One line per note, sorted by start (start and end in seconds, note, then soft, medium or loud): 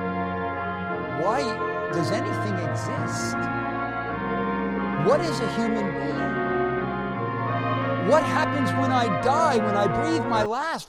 0.00 0.90 F#1 medium
0.00 0.89 F#2 medium
0.00 0.92 A#2 medium
0.00 0.73 F3 soft
0.00 0.87 F3 medium
0.00 0.92 A#3 soft
0.00 0.54 C#4 soft
0.00 0.87 C#4 medium
0.00 0.91 C#4 medium
0.00 0.55 F4 medium
0.00 1.75 F4 soft
0.00 0.37 A#4 soft
0.00 0.55 A#4 medium
0.00 0.20 C#5 soft
0.00 0.85 F5 medium
0.00 0.93 A#5 medium
0.19 0.35 F3 soft
0.19 0.93 C#5 soft
0.19 0.29 C#6 medium
0.38 0.93 A#4 soft
0.55 0.71 F3 medium
0.55 0.92 C#4 soft
0.55 0.88 F4 medium
0.55 0.89 G#4 medium
0.55 0.90 G#4 medium
0.55 0.64 C#6 medium
0.74 1.24 F3 soft
0.89 1.90 F1 medium
0.89 1.90 F2 medium
0.89 2.99 F2 medium
0.89 1.06 D#3 medium
0.89 1.90 F3 medium
0.89 1.90 D#4 medium
0.89 1.93 F4 medium
0.89 1.92 A4 medium
0.89 1.90 A4 medium
0.89 1.23 F5 medium
0.89 0.99 C6 medium
1.08 2.99 C3 soft
1.23 1.39 D#3 soft
1.23 2.79 F3 soft
1.23 1.56 D#5 medium
1.23 1.32 C6 soft
1.42 2.61 D#4 soft
1.58 1.74 D#3 medium
1.58 2.43 C5 soft
1.58 1.91 D#5 medium
1.58 1.66 C6 soft
1.76 3.91 F4 soft
1.91 2.94 A1 medium
1.91 2.94 A2 medium
1.91 2.08 D#3 medium
1.91 2.95 F3 medium
1.91 2.97 A3 medium
1.91 2.60 C4 medium
1.91 2.95 D#4 medium
1.91 2.60 F4 medium
1.91 2.62 F4 medium
1.91 2.26 D#5 soft
1.91 2.95 F5 medium
1.91 2.01 C6 medium
2.09 2.99 C6 medium
2.27 2.42 D#3 medium
2.27 2.99 D#5 soft
2.27 2.35 C6 soft
2.44 2.99 C5 soft
2.60 2.77 D#3 medium
2.60 2.99 C4 medium
2.60 3.00 D#4 soft
2.60 2.97 D#4 medium
2.60 2.68 C6 medium
2.64 2.97 D#4 medium
2.80 3.34 F3 soft
2.96 4.07 A#1 medium
2.96 4.05 A#2 medium
2.96 5.14 A#2 medium
2.96 4.07 A#2 medium
2.96 4.06 F3 medium
2.96 3.12 F3 medium
2.96 3.34 A#3 medium
2.96 4.06 C#4 medium
2.96 4.12 C#4 medium
2.96 4.06 F4 medium
2.96 3.32 F5 medium
2.96 3.04 C#6 medium
3.00 4.11 F4 medium
3.16 4.93 A#3 soft
3.32 3.48 F3 medium
3.32 4.77 F3 medium
3.32 3.71 C4 medium
3.32 3.71 G#5 medium
3.32 3.42 C#6 medium
3.54 4.60 C#4 soft
3.70 3.87 F3 medium
3.70 4.11 C#4 medium
3.70 4.09 C#5 soft
3.70 4.09 F#5 medium
3.70 3.79 C#6 medium
3.92 5.79 F4 medium
4.08 5.11 C2 medium
4.08 5.11 C3 medium
4.08 4.24 F3 medium
4.08 5.09 F3 medium
4.08 5.09 C#4 medium
4.08 5.11 D#4 medium
4.08 4.60 F4 medium
4.08 4.76 A#4 loud
4.08 4.44 C#5 medium
4.08 7.11 F5 medium
4.08 4.16 C#6 medium
4.12 4.79 A#4 medium
4.28 6.13 C#6 medium
4.43 4.58 F3 medium
4.43 5.61 C#5 medium
4.43 4.52 C#6 medium
4.61 5.44 C#4 medium
4.76 4.91 F3 medium
4.76 5.27 F3 medium
4.76 4.95 F4 medium
4.76 4.93 G#4 medium
4.76 4.95 G#4 medium
4.76 4.84 C#6 medium
4.94 7.31 A#3 soft
4.94 5.12 G#4 medium
4.94 5.11 C5 medium
4.94 5.12 C5 medium
5.10 6.10 C#2 medium
5.10 7.16 C#3 medium
5.10 6.10 C#3 medium
5.10 5.25 F3 medium
5.10 6.95 F3 medium
5.10 6.95 C#4 medium
5.10 6.14 C#4 medium
5.10 5.85 F4 medium
5.10 5.77 A#4 medium
5.10 6.13 A#4 medium
5.10 5.17 C#6 medium
5.28 7.48 F3 soft
5.43 5.59 F3 medium
5.43 6.97 C#4 medium
5.43 5.51 C#6 medium
5.62 5.96 C#5 soft
5.77 5.93 F3 medium
5.77 6.63 F4 medium
5.77 5.86 C5 medium
5.77 5.87 C#6 medium
5.87 5.95 A#4 medium
5.95 6.03 G#4 medium
5.95 6.80 C#5 medium
6.04 6.12 A#4 medium
6.11 7.13 C2 medium
6.11 7.14 C3 medium
6.11 6.26 F3 medium
6.11 6.87 A#3 medium
6.11 6.82 D#4 medium
6.11 6.79 F#4 loud
6.11 6.80 F#4 medium
6.11 6.20 C#6 medium
6.11 6.46 C#6 medium
6.31 10.21 F5 medium
6.46 6.61 F3 medium
6.46 6.54 C#6 medium
6.46 8.20 C#6 medium
6.64 7.65 F4 medium
6.77 6.93 F3 medium
6.77 7.14 F4 medium
6.77 7.13 G#4 medium
6.81 7.14 G#4 medium
6.81 7.82 C#5 medium
6.81 6.89 C#6 medium
6.98 8.20 C#4 medium
7.12 8.16 A#1 medium
7.12 8.17 A#2 medium
7.12 8.14 F3 medium
7.12 10.46 F3 medium
7.12 9.16 C4 medium
7.12 8.14 C#4 medium
7.12 7.51 F4 medium
7.12 7.47 A#4 medium
7.12 7.48 A#4 medium
7.12 8.14 F5 medium
7.12 8.13 C#6 medium
7.16 8.21 A#2 medium
7.32 8.20 A#3 medium
7.46 8.50 F3 medium
7.46 7.82 C5 medium
7.46 7.82 D#5 loud
7.46 7.83 D#5 medium
7.66 7.99 F4 soft
7.80 8.19 A#4 medium
7.80 8.16 C#5 medium
7.80 8.20 C#5 medium
7.85 8.18 C#5 medium
8.00 8.68 F4 medium
8.14 9.20 A1 medium
8.14 9.23 A2 medium
8.14 9.20 A2 medium
8.14 8.86 A4 medium
8.14 8.85 C5 loud
8.14 8.86 C5 medium
8.14 9.18 F5 medium
8.14 9.19 C6 medium
8.19 9.19 F3 medium
8.19 9.19 F4 medium
8.35 9.23 A3 medium
8.51 9.36 F3 medium
8.69 9.02 F4 soft
8.84 9.23 C5 medium
8.84 9.22 C5 medium
8.84 9.19 D#5 medium
8.89 9.22 D#5 medium
9.03 9.71 F4 medium
9.18 10.46 A#1 medium
9.18 10.46 A#2 medium
9.18 10.23 F3 medium
9.18 10.25 A#3 medium
9.18 10.22 F4 medium
9.18 9.40 A#4 medium
9.18 9.37 C#5 medium
9.18 10.23 F5 medium
9.18 10.46 A#5 medium
9.22 9.38 C#5 medium
9.36 10.46 F3 soft
9.36 9.55 F#4 medium
9.36 9.54 A#4 medium
9.36 9.55 A#4 medium
9.53 10.46 A#3 medium
9.53 9.88 C5 medium
9.53 9.90 C5 medium
9.58 9.92 G#4 medium
9.72 10.07 F4 soft
9.88 10.25 F#4 medium
9.88 10.24 A#4 medium
9.88 10.25 A#4 medium
9.88 10.46 A#4 soft
10.08 10.46 F4 medium
10.24 10.46 F3 medium
10.24 10.46 C#4 medium
10.24 10.46 A#4 medium
10.24 10.46 C#5 medium
10.24 10.46 F5 medium
10.28 10.46 F4 medium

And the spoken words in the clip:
why does anything exist? What is a human being? What happens when I die, when I breathe my last?